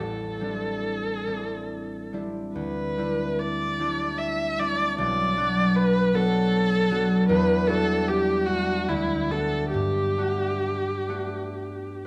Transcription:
Already playing: harp A1 G3 B3 D4 E4
0.00 viola A4
0.39 harp G3 C4 D4 E4
1.27 harp G3 C4 D4 E4
2.13 harp G3 C4 D4 E4
2.55 harp D2, viola B4
2.97 harp G3 C4 D4 E4
3.39 viola D5
3.79 harp G3 C4 D4 E4
4.18 viola E5
4.59 harp G3 C4 D4 E4, viola D5
4.98 harp B1, viola D5
5.37 harp F#3 B3 D4 F#4
5.76 viola B4
6.13 harp F#3 B3 D4 F#4, viola A4
6.90 harp F#3 B3 D4 F#4
7.29 harp E2, viola B4
7.67 harp G3 A3 D4 F#4, viola A4
8.08 viola G4
8.46 harp G3 A3 D4 F#4, viola F#4
8.88 harp D2, viola E4
9.31 harp A3 B3 D4 F#4, viola A4
9.73 harp G2, viola G4
10.17 harp A3 B3 D4 F#4
11.08 harp A3 B3 D4 F#4

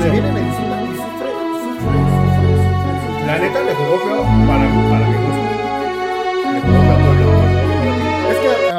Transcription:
Already playing: violin section G#4 E5
0.00 viola section G#4
0.19 viola section E4, violin section F#4
0.41 viola section B3
0.61 viola section G#3
0.81 viola section B3
1.02 viola section E4, violin section E4
1.23 viola section G#4
1.43 viola section E4
1.64 viola section B3
1.83 double bass section F#1, cello section F#2, viola section A3 C#4, violin section F#4 F#5
2.05 viola section C#4
2.25 viola section F#4
2.44 viola section A4
2.65 viola section F#4
2.85 viola section C#4
3.05 viola section A3, violin section A4
3.27 viola section C#4
3.44 viola section F#4, violin section B4
3.67 viola section A4
3.87 viola section F#4
4.07 viola section C#4
4.24 double bass section A1, cello section A2, viola section A3, violin section A4
4.46 viola section C#4
4.66 viola section F#4
4.86 viola section A4
5.05 viola section F#4, violin section G#4
5.26 viola section C#4
5.44 viola section A3
5.64 viola section C#4
5.84 violin section F#4, viola section F#4
6.04 viola section A4
6.25 viola section F#4
6.44 viola section C#4
6.64 double bass section F#1, cello section F#2, viola section B3, violin section F#4 D#5
6.84 viola section D#4
7.04 viola section F#4
7.24 violin section E4, viola section A4
7.43 viola section F#4, violin section F#4
7.63 viola section D#4, violin section G#4
7.81 viola section B3, violin section A4
8.02 viola section D#4
8.21 viola section F#4, violin section C#5
8.42 viola section A4
8.63 viola section F#4

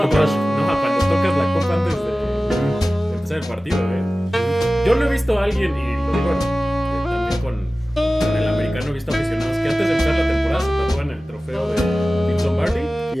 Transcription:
Already playing: tenor saxophone D#4
0.10 upright bass G#2, hollow-body jazz guitar G#3 B3 F#4 A#4, brush sweep, snare
0.15 tenor saxophone C#4
0.72 muted upright bass stroke
0.99 upright bass F#2, snare, hi-hat pedal
1.60 tenor saxophone B3, snare
1.89 upright bass C#2, brush sweep, snare
1.94 tenor saxophone G#3
2.22 upright bass B1
2.50 upright bass G#1, hollow-body jazz guitar B3 F4 A#4, snare
2.81 upright bass F2, snare, hi-hat pedal
3.41 snare
3.70 upright bass F#2, hollow-body jazz guitar F#3 A#3 D#4 G#4, brush sweep, snare
4.33 tenor saxophone A#3
4.60 upright bass B1, snare, hi-hat pedal
5.50 upright bass C#2, brush sweep, snare
5.55 tenor saxophone C#4
6.13 hollow-body jazz guitar F#3 A#3 D#4 G#4
6.40 upright bass A#1, snare, hi-hat pedal
7.05 tenor saxophone F4
7.30 upright bass A#1, brush sweep, snare
7.96 tenor saxophone D#4
8.20 upright bass G#1, hollow-body jazz guitar E3 G#3 C#4, snare, hi-hat pedal
8.80 snare
9.10 upright bass A1, tenor saxophone E4, brush sweep, snare
9.39 snare
9.69 snare
9.98 upright bass C#2, snare, hi-hat pedal
10.54 tenor saxophone F#4
10.59 tenor saxophone G4, snare
10.88 upright bass D#2, brush sweep, snare
11.54 tenor saxophone G#3
11.76 upright bass F2, hollow-body jazz guitar B3 C#4, snare, hi-hat pedal
12.37 snare
12.65 upright bass D#2, brush sweep, snare
12.70 tenor saxophone A#3

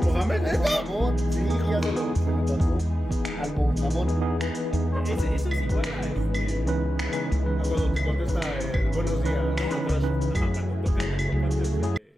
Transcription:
Already playing: string machine E3 G#3 B3 D#4 G#4
0.00 fretless electric bass E2, tine electric piano E3 B3 D#4 G#4, kick, open hi-hat, cabasa
0.21 open hi-hat, cabasa
0.52 fretless electric bass E1, tine electric piano E3 B3 D#4 G#4, kick, cabasa
0.67 finger snap, open hi-hat, cabasa
0.86 open hi-hat, cabasa
0.98 fretless electric bass B1, tine electric piano E3 B3 D#4 G#4
1.18 cabasa
1.32 open hi-hat, cabasa
1.48 fretless electric bass E2, tine electric piano E3 B3 D#4 G#4, open hi-hat, cabasa
1.82 finger snap, cabasa
1.95 tine electric piano E3 B3 D#4 G#4, open hi-hat, cabasa
2.15 fretless electric bass E2, open hi-hat, cabasa
2.26 tine electric piano E3 B3 D#4 G#4
2.47 cabasa
2.59 fretless electric bass E2, tine electric piano E3 B3 D#4 G#4, kick, open hi-hat, cabasa
2.80 open hi-hat, cabasa
3.10 fretless electric bass E1, tine electric piano E3 B3 D#4 G#4, kick, open hi-hat, cabasa
3.25 finger snap, open hi-hat, cabasa
3.44 open hi-hat, cabasa
3.57 fretless electric bass B1, tine electric piano E3 B3 D#4 G#4, kick
3.77 cabasa
3.90 open hi-hat, cabasa
4.07 fretless electric bass E2, tine electric piano E3 B3 D#4 G#4, open hi-hat, cabasa
4.21 tine electric piano E3 B3 D#4 G#4
4.40 tine electric piano E3 B3 D#4 B4, finger snap, cabasa
4.55 open hi-hat, cabasa
4.72 fretless electric bass E2, tine electric piano E3 B3 D#4 G#4, open hi-hat, cabasa
5.06 cabasa
5.17 fretless electric bass C#2, string machine C#3 E3 G#3, tine electric piano E3 C#4 D#4 B4, kick, open hi-hat, cabasa
5.38 open hi-hat, cabasa
5.51 claves
5.69 fretless electric bass G#1, tine electric piano E3 C#4 D#4 B4, kick, cabasa
5.84 finger snap, open hi-hat, cabasa
6.02 open hi-hat, cabasa
6.16 fretless electric bass G#1, tine electric piano E3 C#4 D#4 B4
6.34 cabasa, claves
6.48 open hi-hat, cabasa
6.66 fretless electric bass C#2, tine electric piano E3 C#4 D#4 B4, open hi-hat, cabasa
6.99 finger snap, cabasa
7.12 tine electric piano E3 C#4 D#4 B4, open hi-hat, cabasa, claves
7.31 fretless electric bass C#2, open hi-hat, cabasa
7.44 tine electric piano E3 C#4 D#4 B4
7.64 cabasa
7.75 fretless electric bass C#2, tine electric piano E3 C#4 D#4 B4, string machine C#4, kick, open hi-hat, cabasa
7.96 open hi-hat, cabasa, claves
8.28 fretless electric bass G#1, tine electric piano E3 C#4 D#4 B4, kick, cabasa
8.42 finger snap, open hi-hat, cabasa
8.61 open hi-hat, cabasa
8.74 fretless electric bass G#1, tine electric piano E3 C#4 D#4 B4, kick, claves
8.93 cabasa
9.07 open hi-hat, cabasa
9.25 fretless electric bass C#2, tine electric piano E3 C#4 D#4 B4, open hi-hat, cabasa
9.58 finger snap, cabasa, claves
9.70 tine electric piano E3 C#4 D#4 B4, open hi-hat, cabasa
9.89 fretless electric bass C#2, open hi-hat, cabasa
10.02 tine electric piano E3 C#4 D#4 B4
10.22 cabasa
10.34 fretless electric bass F#2, tine electric piano F#3 A3 E4 G#4, string machine A3 E4 F#4 G#4, kick, open hi-hat, cabasa, claves
10.54 open hi-hat, cabasa
10.86 fretless electric bass F#1, tine electric piano F#3 A3 E4 G#4, kick, cabasa
11.00 finger snap, open hi-hat, cabasa
11.19 open hi-hat, cabasa, claves
11.32 fretless electric bass C#2, tine electric piano F#3 A3 E4 G#4
11.51 cabasa
11.64 open hi-hat, cabasa
11.82 fretless electric bass F#2, tine electric piano F#3 A3 E4 G#4, open hi-hat, cabasa

